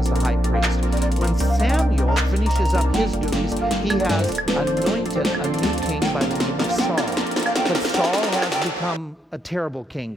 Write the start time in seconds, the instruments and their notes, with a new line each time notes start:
Already playing: sub bass A#1, tine electric piano F3 A#3 C4 D4 A4
0.06 supersaw synth C4 F4 A#4 D5 A5, closed hi-hat
0.16 supersaw synth C4 F4 A#4 D5 A#5, closed hi-hat
0.20 closed hi-hat
0.25 supersaw synth C4 F4 A#4 D5 A5, closed hi-hat
0.43 tine electric piano F3 A#3 C4 D4 A4, supersaw synth C4 F4 A#4 D5 A5, closed hi-hat
0.54 supersaw synth C4 F4 A#4 D5 G5, flute F5
0.64 supersaw synth C4 F4 A#4 D5 A5, clap, closed hi-hat
0.82 tine electric piano F3 A#3 C4 D4 A4, supersaw synth C4 F4 A#4 D5 A#5, closed hi-hat
0.92 supersaw synth C4 F4 A#4 D5 A#5, flute D5, closed hi-hat
0.97 closed hi-hat
1.01 supersaw synth C4 F4 A#4 D5 A5, flute D5, closed hi-hat
1.12 closed hi-hat
1.16 closed hi-hat
1.21 supersaw synth C4 F4 A#4 D5 C6, closed hi-hat
1.24 closed hi-hat
1.27 closed hi-hat
1.38 sub bass C2, tine electric piano G3 C4 D4 D#4 A#4, supersaw synth C4 D#4 A#4 D5 G5, closed hi-hat
1.50 flute F5
1.59 supersaw synth C4 D#4 A#4 D5 G5, flute F5, closed hi-hat
1.69 supersaw synth C4 D#4 A#4 D5 A5, flute G5, closed hi-hat
1.74 closed hi-hat
1.79 supersaw synth C4 D#4 A#4 D5 G5, flute G5, closed hi-hat
1.97 tine electric piano G3 C4 D4 D#4 A#4, supersaw synth C4 D#4 A#4 D5 G5, closed hi-hat
2.07 supersaw synth C4 D#4 A#4 D5 F5, flute A#5
2.17 supersaw synth C4 D#4 A#4 D5, clap, closed hi-hat
2.36 closed hi-hat
2.46 supersaw synth C4 D#4 A#4 D5 A#5, flute A#5, closed hi-hat
2.51 closed hi-hat
2.56 supersaw synth C4 D#4 A#4 D5 F5, closed hi-hat
2.65 closed hi-hat
2.70 tine electric piano G3 C4, closed hi-hat
2.75 supersaw synth C4 D#4 A#4 D5 A5, tine electric piano D4 D#4 A#4, closed hi-hat
2.78 closed hi-hat
2.81 supersaw synth C4 D#4 A#4 D5 A5, closed hi-hat
2.92 sub bass G1, tine electric piano G3 A#3 D4 F4 A4, supersaw synth A#3 F4 A4 D5 G5, flute G5, snare, closed hi-hat, riser
3.13 sub bass G1, supersaw synth A#3 F4 A4 D5 G5, closed hi-hat
3.23 sub bass G1, supersaw synth A#3 F4 A4 D5 A5, closed hi-hat
3.28 closed hi-hat
3.32 sub bass G1, supersaw synth A#3 F4 A4 D5 G5, snare, closed hi-hat
3.51 sub bass G1, tine electric piano G3 A#3 D4 F4 A4, supersaw synth A#3 F4 A4 D5 G5, closed hi-hat
3.57 closed hi-hat
3.61 sub bass G1, supersaw synth A#3 F4 A4 D5 F5, flute F5
3.71 sub bass G1, supersaw synth A#3 F4 A4 D5 G5, snare, closed hi-hat
3.89 sub bass G1, tine electric piano G3 A#3 D4 F4 A4, supersaw synth A#3 F4 A4 D5 A5, closed hi-hat, high woodblock
4.00 sub bass G1, supersaw synth A#3 F4 A4 D5 A5, flute D5, closed hi-hat
4.05 closed hi-hat
4.09 sub bass G2, supersaw synth A#3 F4 A4 D5 G5, flute D5, snare, closed hi-hat
4.19 flute C5, closed hi-hat
4.24 closed hi-hat
4.29 sub bass D1, supersaw synth C4 F4 A4 D5 A5, closed hi-hat
4.32 closed hi-hat
4.35 closed hi-hat, high woodblock
4.46 sub bass D1, tine electric piano F3 A3 C4 D4, supersaw synth C4 F4 A4 D5 A5, flute C5, snare, closed hi-hat
4.50 tine electric piano A4
4.67 sub bass D1, supersaw synth C4 F4 A4 D5 A5, closed hi-hat
4.77 sub bass D1, supersaw synth C4 F4 A4 D5 C6, closed hi-hat
4.82 closed hi-hat
4.86 sub bass D1, supersaw synth C4 F4 A4 D5 A5, snare, closed hi-hat
5.05 sub bass D1, tine electric piano F3 A3 C4 D4 A4, supersaw synth C4 F4 A4 D5 A5, closed hi-hat
5.10 closed hi-hat
5.15 sub bass D1, supersaw synth C4 F4 A4 D5 G5, flute C5
5.25 sub bass D1, supersaw synth C4 F4 A4 D5 A5, flute C5, snare, closed hi-hat
5.35 high woodblock
5.43 sub bass D1, tine electric piano F3 A3 C4 D4 A4, supersaw synth C4 F4 A4 D5 C6, closed hi-hat
5.54 sub bass D1, supersaw synth C4 F4 A4 D5 C6, closed hi-hat
5.59 closed hi-hat
5.63 sub bass D2, supersaw synth C4 F4 A4 D5 A5, snare, closed hi-hat
5.73 closed hi-hat
5.78 closed hi-hat
5.83 sub bass D2, supersaw synth C4 F4 A4 D5 A5, closed hi-hat
5.86 closed hi-hat
5.89 closed hi-hat
6.00 sub bass A#1, tine electric piano F3 A#3 C4 D4, supersaw synth C4 F4 A#4 D5 A5, flute G5, snare, closed hi-hat
6.04 tine electric piano A4
6.21 sub bass A#1, supersaw synth C4 F4 A#4 D5 A5, snare, closed hi-hat
6.31 sub bass A#1, supersaw synth C4 F4 A#4 D5 A#5, closed hi-hat
6.35 closed hi-hat
6.40 sub bass A#1, supersaw synth C4 F4 A#4 D5 A5, snare, closed hi-hat
6.58 sub bass A#1, tine electric piano F3 A#3 C4 D4 A4, supersaw synth C4 F4 A#4 D5 A5, snare, closed hi-hat
6.64 closed hi-hat
6.69 sub bass A#1, supersaw synth C4 F4 A#4 D5 G5, flute F5
6.77 sub bass A#1, tine electric piano F3 A#3 C4 D4, supersaw synth C4 F4 A#4 D5 A5, flute G5, snare, closed hi-hat
6.81 tine electric piano A4
6.98 sub bass A#1, supersaw synth C4 F4 A#4 D5 A5, snare, closed hi-hat, high woodblock
7.08 sub bass A#1, supersaw synth C4 F4 A#4 D5 A#5, closed hi-hat
7.12 closed hi-hat
7.17 sub bass A#1, supersaw synth C4 F4 A#4 D5 A5, snare, closed hi-hat
7.27 closed hi-hat
7.31 closed hi-hat
7.35 sub bass A#1, tine electric piano F3 A#3 C4 D4 A4, supersaw synth C4 F4 A#4 D5 A5, snare, closed hi-hat
7.39 closed hi-hat
7.43 sub bass A#1, supersaw synth C4 F4 A#4 D5 G5, flute F5, closed hi-hat, high woodblock
7.54 sub bass C2, tine electric piano F3 A#3 C4 D4, supersaw synth C4 F4 A#4 D5 A5, flute G5, snare, closed hi-hat
7.58 tine electric piano A4
7.65 snare
7.75 sub bass C2, supersaw synth C4 F4 A#4 D5 A5, snare, closed hi-hat
7.85 sub bass C2, supersaw synth C4 F4 A#4 D5 A#5, snare, closed hi-hat
7.89 tine electric piano F3 A#3, closed hi-hat
7.94 sub bass C2, tine electric piano C4 D4 A4, supersaw synth C4 F4 A#4 D5 A5, flute G5, snare, closed hi-hat
8.04 snare
8.13 sub bass C2, supersaw synth C4 F4 A#4 D5 A5, snare, closed hi-hat
8.18 closed hi-hat
8.23 sub bass C2, supersaw synth C4 F4 A#4 D5 A#5, snare
8.31 sub bass C2, tine electric piano F3 A#3 C4 D4 A4, supersaw synth C4 F4 A#4 D5 A5, flute G5, snare, closed hi-hat
8.42 snare, high woodblock
8.50 sub bass C2, tine electric piano F3 A#3 C4 D4, supersaw synth C4 F4 A#4 D5 A5, flute G5, snare, closed hi-hat
8.54 tine electric piano A4
8.62 snare, closed hi-hat
8.66 closed hi-hat
8.81 high tom
8.90 mid tom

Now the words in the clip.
as a high priest. When Samuel finishes up his duties, he has anointed a new king by the name of Saul. But Saul has become a terrible king.